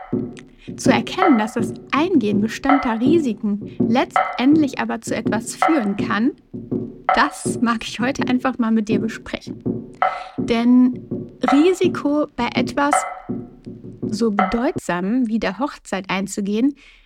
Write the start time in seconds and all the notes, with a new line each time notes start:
0.12 bombo low
0.68 bombo low
0.86 bombo low
1.22 bombo rim
1.59 bombo low
1.96 bombo low
2.15 bombo low
2.32 bombo low
2.69 bombo rim
3.06 bombo low
3.61 bombo low
3.80 bombo low
4.16 bombo rim
4.52 bombo low
5.07 bombo low
5.25 bombo low
5.62 bombo rim
5.99 bombo low
6.54 bombo low
6.71 bombo low
7.09 bombo rim
7.45 bombo low
8.00 bombo low
8.19 bombo low
8.91 bombo low
9.47 bombo low
9.66 bombo low
10.02 bombo rim
10.38 bombo low
10.93 bombo low
11.11 bombo low
11.48 bombo rim
11.84 bombo low
12.38 bombo low
12.56 bombo low
12.93 bombo rim
13.29 bombo low
13.66 bombo low
13.84 bombo low
14.02 bombo low
14.39 bombo rim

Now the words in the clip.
Zu erkennen, dass das Eingehen bestimmter Risiken letztendlich aber zu etwas führen kann, das mag ich heute einfach mal mit dir besprechen. Denn Risiko bei etwas so bedeutsam wie der Hochzeit einzugehen,